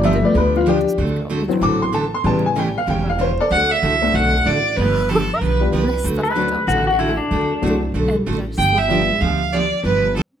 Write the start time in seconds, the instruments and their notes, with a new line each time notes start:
Already playing: upright bass G1
0.03 steel-string acoustic guitar D3 F3 B3 D4 G4, upright piano E5
0.22 upright piano F3 A3 B3 D5
0.34 upright bass D2, steel-string acoustic guitar D3 F3 B3 D4 G4, upright piano B4
0.56 upright piano F4
0.66 steel-string acoustic guitar D3 F3 B3 D4 G4, upright piano D4 G4
0.98 upright bass D2, steel-string acoustic guitar D3 A3 C4 F#4 A4
1.29 steel-string acoustic guitar D3 A3 C4 F#4 A4
1.48 upright piano E3 F#3 C4
1.61 upright bass A1, steel-string acoustic guitar D3 A3 C4 F#4 A4, upright piano D6
1.82 upright piano C6
1.92 steel-string acoustic guitar D3 A3 C4 F#4 A4, upright piano A5
2.14 upright piano C6
2.24 upright bass A1, upright piano C#3 G3 B3 A5, steel-string acoustic guitar C#3 E3 A3 C#4 G4
2.46 upright piano G#5
2.56 steel-string acoustic guitar C#3 E3 A3 C#4 G4, upright piano G5
2.78 upright piano F5
2.87 upright bass E1, steel-string acoustic guitar C#3 E3 A3 C#4 G4, upright piano G5
3.09 upright piano F5
3.18 steel-string acoustic guitar C#3 E3 A3 C#4 G4, upright piano C5
3.41 upright piano A4 D5
3.51 upright bass D2, steel-string acoustic guitar D3 A3 C4 F#4 A4, fiddle F#5
3.71 fiddle E5
3.82 upright bass C2, steel-string acoustic guitar D3 A3 C4 F#4 A4
4.01 upright piano A3 C4 D4 F#4 A4
4.14 upright bass B1, steel-string acoustic guitar D3 A3 C4 F#4 A4, fiddle F#5
4.46 upright bass A1, steel-string acoustic guitar D3 A3 C4 F#4 A4, fiddle D5
4.77 upright bass G1, steel-string acoustic guitar D3 F3 B3 D4 G4, fiddle B4
5.09 steel-string acoustic guitar D3 F3 B3 D4 G4, fiddle A4
5.35 fiddle A#4
5.41 upright bass B1, steel-string acoustic guitar D3 F3 B3 D4 G4, fiddle B4
5.60 upright piano G3 B3 D4 F4 G4
5.72 upright bass C2, steel-string acoustic guitar D3 F3 B3 D4 G4, fiddle B4
6.04 upright bass D2, steel-string acoustic guitar D3 A3 C4 F#4 A4
6.23 pedal steel guitar B4
6.35 steel-string acoustic guitar D3 A3 C4 F#4 A4, upright piano F#3 A3 C4 D4 F#4
6.67 upright bass A1, steel-string acoustic guitar D3 A3 C4 F#4 A4, pedal steel guitar F#4
6.87 pedal steel guitar F#4
6.99 steel-string acoustic guitar D3 A3 C4 F#4 A4, pedal steel guitar E4
7.17 pedal steel guitar D4
7.31 upright bass D2, steel-string acoustic guitar D3 A3 C4 F#4 A4
7.61 upright bass C2, steel-string acoustic guitar D3 A3 C4 F#4 A4, upright piano F#3 A3 C4 D4 F#4
7.94 upright bass B1, steel-string acoustic guitar D3 A3 C4 F#4 A4
8.26 upright bass A1, steel-string acoustic guitar D3 A3 C4 F#4 A4
8.58 upright bass G1, steel-string acoustic guitar D3 F3 B3 D4 G4, fiddle G5
8.78 fiddle E5
8.88 steel-string acoustic guitar D3 F3 B3 D4 G4, upright piano F3 G3 B3 D4 F4
9.21 upright bass D2, steel-string acoustic guitar D3 F3 B3 D4 G4, fiddle F5
9.53 steel-string acoustic guitar D3 F3 B3 D4 G4, fiddle D5
9.84 upright bass G1, steel-string acoustic guitar D3 F3 B3 D4 G4, fiddle B4
10.16 steel-string acoustic guitar D3 F3 B3 D4 G4, fiddle A4